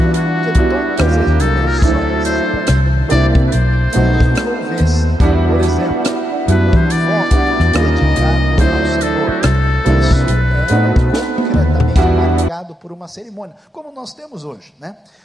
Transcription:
0.00 0.66 E3 medium
0.00 0.56 G3 medium
0.00 0.56 B3 medium
0.00 0.57 D4 medium
0.00 0.58 E4 medium
0.00 1.00 F4 soft
0.00 0.14 F#4 medium
0.00 0.59 F#4 loud
0.00 1.00 C5 soft
0.00 0.99 F#5 soft
0.14 1.00 F#4 medium
0.14 closed hi-hat medium
0.55 0.96 G3 medium
0.55 0.98 B3 medium
0.55 0.99 D4 medium
0.55 0.99 E4 medium
0.55 kick medium
0.55 closed hi-hat medium
0.59 0.99 F#4 medium
0.97 1.20 D#2 medium
0.97 1.71 G3 medium
0.97 1.71 A#3 medium
0.97 1.71 C#4 medium
0.97 1.72 D#4 medium
0.97 1.72 F4 medium
0.97 1.42 G4 medium
0.97 cross-stick medium
0.97 closed hi-hat medium
1.27 1.42 D#2 medium
1.40 1.83 C2 medium
1.40 1.69 A4 medium
1.40 closed hi-hat medium
1.67 1.80 A#4 medium
1.79 1.90 E3 medium
1.79 1.85 G#4 medium
1.79 kick medium
1.79 closed hi-hat medium
1.83 2.38 D2 medium
1.83 2.55 A3 medium
1.83 2.56 C4 medium
1.83 2.56 D4 medium
1.83 2.56 E4 medium
1.83 2.25 A4 medium
1.88 2.58 F#3 medium
2.25 2.82 C5 medium
2.25 closed hi-hat medium
2.53 muted fingered electric bass stroke soft
2.67 3.02 C2 medium
2.67 cross-stick medium
2.67 closed hi-hat medium
3.09 3.32 C2 medium
3.09 3.51 G3 medium
3.09 3.51 A#3 medium
3.09 3.52 C4 medium
3.09 3.52 D4 medium
3.09 3.52 E4 medium
3.09 3.26 D5 medium
3.09 closed hi-hat medium
3.35 3.48 C3 medium
3.35 kick medium
3.47 3.54 B4 medium
3.52 3.87 B1 medium
3.52 4.78 C5 medium
3.52 closed hi-hat medium
3.93 4.16 B1 medium
3.93 5.01 A3 medium
3.93 5.02 B3 medium
3.93 5.02 C4 medium
3.93 5.02 D#4 medium
3.93 5.03 F#4 medium
3.93 closed hi-hat medium
4.20 4.33 B2 medium
4.20 kick medium
4.20 cross-stick soft
4.35 cross-stick loud
4.35 closed hi-hat medium
4.78 5.13 D#2 medium
4.78 closed hi-hat medium
5.20 5.76 E2 medium
5.20 6.28 G3 loud
5.20 6.28 B3 medium
5.20 6.29 D4 medium
5.20 6.29 E4 medium
5.20 6.30 F#4 loud
5.20 kick medium
5.20 closed hi-hat medium
5.63 cross-stick soft
5.63 closed hi-hat medium
5.90 muted fingered electric bass stroke soft
6.05 cross-stick medium
6.05 closed hi-hat medium
6.46 6.69 F#2 medium
6.46 7.19 G3 medium
6.46 7.20 B3 medium
6.46 7.20 D4 medium
6.46 7.20 E4 medium
6.46 7.21 F#4 medium
6.46 6.78 B4 medium
6.46 closed hi-hat medium
6.73 7.21 E3 medium
6.73 6.93 C5 medium
6.73 kick medium
6.90 7.77 D5 medium
6.90 closed hi-hat medium
7.31 7.71 G3 medium
7.31 7.73 B3 medium
7.31 7.74 D4 medium
7.31 7.74 E4 medium
7.31 7.75 F#4 medium
7.31 muted fingered electric bass stroke soft
7.31 kick medium
7.31 closed hi-hat medium
7.60 7.72 E2 medium
7.60 cross-stick soft
7.72 7.96 D#2 medium
7.72 8.46 G3 medium
7.72 8.46 A#3 medium
7.72 8.47 C#4 medium
7.72 8.47 D#4 medium
7.72 8.47 F4 medium
7.72 8.59 D#5 medium
7.72 cross-stick loud
7.72 closed hi-hat medium
8.01 8.13 C#2 medium
8.16 8.59 C2 medium
8.16 closed hi-hat medium
8.57 9.14 D2 medium
8.57 9.30 F#3 medium
8.57 9.31 A3 medium
8.57 9.31 C4 medium
8.57 9.32 D4 medium
8.57 9.32 E4 medium
8.57 9.04 C5 medium
8.57 kick medium
8.57 closed hi-hat medium
9.01 9.30 A4 medium
9.01 closed hi-hat medium
9.28 9.46 F#4 medium
9.28 muted fingered electric bass stroke soft
9.43 9.78 C2 medium
9.43 10.14 A4 medium
9.43 cross-stick medium
9.43 closed hi-hat medium
9.84 10.07 C2 medium
9.84 10.27 G3 medium
9.84 10.27 A#3 medium
9.84 10.27 C4 medium
9.84 10.28 D4 medium
9.84 10.28 E4 medium
9.84 closed hi-hat medium
10.11 10.24 C3 medium
10.11 11.55 B4 medium
10.11 kick medium
10.28 10.62 B1 medium
10.28 closed hi-hat medium
10.68 10.92 A2 medium
10.68 11.77 A3 medium
10.68 11.78 B3 medium
10.68 11.78 C4 medium
10.68 11.79 D#4 medium
10.68 closed hi-hat medium
10.72 11.79 F#4 medium
10.96 11.09 B2 medium
10.96 kick medium
10.96 cross-stick soft
11.14 snare soft
11.38 high tom medium
11.54 11.89 D#2 medium
11.54 mid tom medium
11.80 floor tom medium
11.96 12.49 E2 medium
11.96 12.49 G3 loud
11.96 12.49 B3 loud
11.96 12.49 D4 medium
11.96 12.49 E4 medium
11.96 12.49 F#4 loud
11.96 kick medium
11.96 closed hi-hat medium
12.38 closed hi-hat medium

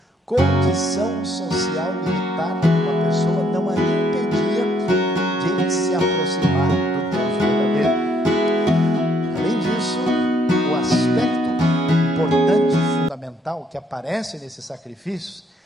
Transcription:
0.37 0.66 F#2 medium
0.37 0.66 C#3 medium
0.37 0.66 F#3 medium
0.37 0.66 A#3 medium
0.37 0.65 C#4 medium
0.37 0.64 F#4 medium
0.65 1.50 F#3 soft
0.65 1.50 A#3 soft
0.65 1.51 C#4 soft
0.65 1.52 F#4 soft
1.50 2.06 F#3 soft
1.50 2.06 A#3 medium
1.50 2.07 C#4 medium
1.50 2.08 F#4 medium
2.06 2.63 F#3 medium
2.06 2.63 A#3 soft
2.06 2.64 C#4 soft
2.06 2.65 F#4 medium
2.62 3.76 E3 medium
2.62 3.75 G#3 medium
2.62 3.75 B3 medium
2.62 3.77 E4 medium
2.62 3.77 F#4 medium
3.76 4.30 G#3 soft
3.76 4.31 B3 medium
3.76 4.32 E4 medium
3.76 4.33 F#4 medium
4.31 4.88 G#3 soft
4.31 4.89 B3 soft
4.31 4.89 E4 medium
4.31 4.90 F#4 medium
4.88 5.14 F#3 medium
4.88 5.15 C#4 medium
4.88 5.16 F#4 medium
4.88 5.16 A#4 medium
5.15 5.58 F#3 medium
5.15 5.58 C#4 medium
5.15 5.57 F#4 medium
5.15 5.57 A#4 medium
5.58 5.97 F#3 soft
5.58 5.99 C#4 soft
5.58 5.99 F#4 soft
5.58 6.00 A#4 soft
5.99 6.42 F#3 medium
5.99 6.42 C#4 medium
5.99 6.41 F#4 medium
5.99 6.41 A#4 medium
6.42 6.71 F#2 soft
6.42 6.71 C#3 medium
6.42 6.71 F#3 medium
6.42 6.70 C#4 medium
6.42 6.69 F#4 medium
6.42 6.68 A#4 medium
6.69 7.12 F#3 soft
6.69 7.13 C#4 soft
6.69 7.13 F#4 medium
6.69 7.12 A#4 medium
7.12 7.38 G#3 medium
7.12 7.40 B3 medium
7.12 7.41 E4 medium
7.12 7.41 F#4 medium
7.40 7.82 G#3 medium
7.40 7.83 B3 medium
7.40 7.83 E4 medium
7.40 7.82 F#4 medium
7.83 8.25 B3 soft
7.83 8.26 E4 medium
7.83 8.25 F#4 soft
8.25 8.67 G#3 medium
8.25 8.67 B3 medium
8.25 8.66 E4 medium
8.25 8.66 F#4 medium
8.67 8.96 E3 medium
8.67 8.96 G#3 medium
8.67 8.95 B3 medium
8.67 8.94 E4 medium
8.67 8.93 F#4 medium
8.94 9.36 B3 soft
8.94 9.37 E4 medium
8.94 9.37 F#4 medium
9.35 9.62 F#3 medium
9.35 9.63 B3 medium
9.35 9.64 D#4 medium
9.35 9.64 F#4 medium
9.64 10.06 F#3 medium
9.64 10.06 B3 medium
9.64 10.06 D#4 medium
9.64 10.05 F#4 medium
10.06 10.48 B3 soft
10.06 10.49 D#4 medium
10.06 10.49 F#4 medium
10.49 10.91 F#3 medium
10.49 10.90 B3 medium
10.49 10.90 D#4 medium
10.49 10.89 F#4 medium
10.90 11.19 B2 soft
10.90 11.19 F#3 medium
10.90 11.19 B3 medium
10.90 11.18 D#4 medium
10.90 11.16 F#4 medium
11.18 11.59 B3 soft
11.18 11.60 D#4 soft
11.18 11.60 F#4 soft
11.59 11.87 E3 medium
11.59 11.88 B3 medium
11.59 11.89 C#4 medium
11.59 11.89 G#4 medium
11.88 12.30 E3 medium
11.88 12.31 B3 medium
11.88 12.30 C#4 medium
11.88 12.30 G#4 medium
12.31 12.72 B3 soft
12.31 12.72 C#4 soft
12.31 12.73 G#4 medium
12.72 13.09 E3 medium
12.72 13.09 B3 medium
12.72 13.09 C#4 medium
12.72 13.09 G#4 medium

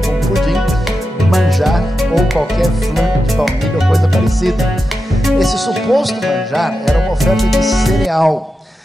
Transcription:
0.00 0.29 F#1 medium
0.00 5.54 F#3 medium
0.00 0.21 A3 medium
0.00 5.54 C#4 medium
0.00 5.54 G#4 medium
0.00 5.57 B4 loud
0.00 cabasa medium
0.22 mid tom medium
0.22 cabasa soft
0.36 0.78 F#1 medium
0.36 0.54 C#4 loud
0.36 cabasa soft
0.55 0.85 F#4 medium
0.68 kick loud
0.68 mid tom medium
0.68 cabasa medium
0.87 0.97 F#1 loud
0.87 1.00 A3 loud
0.87 finger snap medium
0.87 cabasa soft
1.01 cabasa soft
1.19 1.59 F#2 medium
1.19 1.28 A3 medium
1.19 mid tom medium
1.19 udu medium
1.33 1.51 F#3 medium
1.33 cabasa medium
1.53 cabasa soft
1.66 2.08 F#1 loud
1.66 1.84 A3 medium
1.66 kick loud
1.66 mid tom medium
1.66 cabasa soft
1.99 2.17 C#4 loud
1.99 cabasa medium
2.17 2.38 F#1 loud
2.17 2.48 F#4 medium
2.17 mid tom medium
2.17 cabasa soft
2.31 finger snap medium
2.31 cabasa soft
2.50 2.90 F#1 loud
2.50 2.63 A3 loud
2.50 udu medium
2.63 mid tom medium
2.63 cabasa medium
2.82 2.90 A3 medium
2.82 cabasa soft
2.96 3.38 F#1 loud
2.96 3.14 F#3 medium
2.96 cabasa soft
3.15 mid tom medium
3.29 3.47 A3 medium
3.29 udu medium
3.29 cabasa medium
3.48 3.57 F#1 loud
3.48 finger snap medium
3.48 kick medium
3.48 cabasa soft
3.61 3.79 C#4 loud
3.61 mid tom medium
3.61 udu medium
3.61 cabasa soft
3.80 4.20 F#2 medium
3.80 4.11 F#4 medium
3.94 cabasa medium
4.13 4.26 A3 medium
4.13 mid tom medium
4.13 cabasa soft
4.27 4.69 F#1 medium
4.27 kick loud
4.27 cabasa soft
4.46 4.54 A3 medium
4.59 4.77 F#3 medium
4.59 mid tom medium
4.59 cabasa medium
4.78 4.99 F#1 loud
4.78 kick medium
4.78 cabasa soft
4.91 5.10 A3 medium
4.91 finger snap medium
4.91 cabasa soft
5.10 5.50 F#1 loud
5.10 mid tom medium
5.10 udu loud
5.24 5.42 C#4 loud
5.24 cabasa medium
5.43 5.74 F#4 medium
5.43 cabasa soft
5.76 5.89 A3 loud
6.09 6.17 A3 medium
6.22 6.40 F#3 medium
6.55 6.73 A3 medium
6.88 7.30 F#1 loud
6.88 7.06 F#3 medium
6.88 8.06 G#4 medium
6.88 8.06 A4 medium
6.88 8.06 C#5 medium
6.88 8.06 F#5 medium
6.88 kick loud
6.88 closed hi-hat medium
6.88 cabasa soft
7.20 7.38 A3 medium
7.20 7.88 A3 medium
7.20 closed hi-hat soft
7.20 mid tom medium
7.20 cabasa medium
7.39 7.60 F#1 loud
7.39 closed hi-hat soft
7.39 cabasa soft
7.53 7.71 C#4 loud
7.53 closed hi-hat medium
7.53 cabasa soft
7.72 8.06 F#1 medium
7.72 8.03 F#4 medium
7.86 8.06 C#4 loud
7.86 closed hi-hat soft
7.86 mid tom medium
7.86 udu medium
7.86 cabasa medium

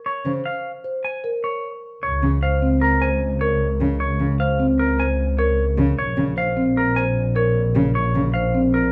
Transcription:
0.06 0.32 C#5 medium
0.25 0.40 C#3 soft
0.25 0.51 C5 soft
0.46 0.71 F5 soft
0.84 1.10 C5 soft
1.04 1.30 G#5 soft
1.24 1.50 A#4 medium
1.44 1.70 C#5 soft
2.03 5.86 C#2 medium
2.03 2.29 C#5 medium
2.23 2.38 C#3 medium
2.43 2.68 C5 medium
2.43 2.68 F5 soft
2.62 2.88 C4 medium
2.81 3.08 A#4 medium
3.02 3.27 C5 medium
3.02 3.27 G#5 medium
3.41 3.67 A#4 medium
3.41 3.67 C#5 medium
3.81 3.95 C#3 medium
4.00 4.26 C#5 medium
4.20 4.35 C#3 medium
4.40 4.66 C5 medium
4.40 4.66 F5 medium
4.60 4.85 C4 medium
4.79 5.05 A#4 medium
4.99 5.25 C5 medium
4.99 5.25 G#5 medium
5.38 5.64 A#4 medium
5.38 5.64 C#5 medium
5.78 5.93 C#3 medium
5.98 8.92 A#1 medium
5.98 6.24 C#5 medium
6.17 6.32 C#3 medium
6.37 6.63 C5 medium
6.37 6.63 F5 medium
6.57 6.83 C4 medium
6.77 7.03 A#4 medium
6.96 7.22 C5 medium
6.96 7.22 G#5 medium
7.36 7.62 A#4 medium
7.36 7.62 C#5 medium
7.75 7.90 C#3 medium
7.95 8.21 C#5 medium
8.15 8.30 C#3 medium
8.34 8.60 C5 medium
8.34 8.60 F5 soft
8.54 8.80 C4 medium
8.74 8.92 A#4 medium

